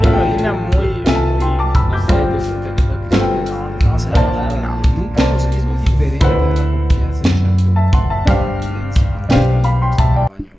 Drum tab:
HH |xxxxxx|xxxxxx|xxxxxx|xxxxxx|
SD |---o--|---o--|---o--|---o--|
BD |o-o--o|o-o--o|o-o--o|o-o--o|

HH |xxxxxx|
SD |---o--|
BD |o-o--o|